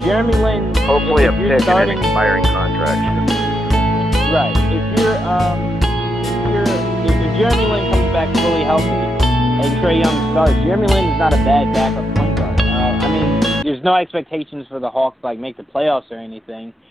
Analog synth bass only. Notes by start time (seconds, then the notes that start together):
Already playing: A1
0.33 A1
1.17 G#1
2.02 G#1
2.44 A1
3.07 A1
3.71 A1
4.55 G#1
5.39 G#1
5.81 A#1
6.45 A#1
7.08 A#1
7.93 F#1
8.78 A#1
9.20 B1
9.83 B1
10.46 B1
10.89 A1
11.31 G#1
12.16 G#1
12.58 A1
13.22 A1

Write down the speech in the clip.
Jeremy Lin. Hopefully, if a you're pick starting, and an expiring contract. Right. If you're um if you're if, if Jeremy Lin comes back fully healthy and Trae Young starts, Jeremy Lin is not a bad backup point guard. Uh I mean, there's no expectations for the Hawks like make the playoffs or anything.